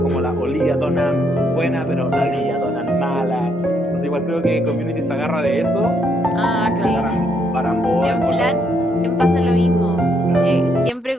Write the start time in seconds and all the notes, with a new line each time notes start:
Already playing: F2 G#4
0.11 F3
0.36 G#3
0.60 C3 C5
0.86 F3
0.97 D5
1.13 C3
1.36 G#3 E5
1.63 C3
1.87 F3
2.12 C#3 F5
2.38 G#3
2.64 D#4
2.87 F3 D#5
3.14 G#3
3.40 F3
3.64 D#4 C#5
3.91 F3
4.18 G#3
4.44 A#2 C5
4.72 A#3
4.98 C#4
5.24 F3
5.44 C#5
5.51 A#3
5.64 E5
5.77 F3
5.84 F5
6.03 C#4 G5
6.24 A5
6.30 F3
6.44 A#5
6.59 A#3
6.66 A5
6.84 D2 G5
7.13 F3
7.39 A3
7.64 A2 F5
7.84 G5
7.91 F3
8.02 F5
8.15 A2
8.21 E5
8.40 A3 D5
8.68 A2
8.94 F3
9.20 F2 G5
9.48 F3
9.73 G#3
9.98 C3 F5
10.24 F3
10.35 D5
10.50 C3
10.75 G#3 E5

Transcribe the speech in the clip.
como la Olivia Donan buena, pero la Olivia Donan mala. Entonces igual creo que Community se agarra de eso Ah, claro. Boer En Flat también pasa lo mismo. Claro. Eh, siempre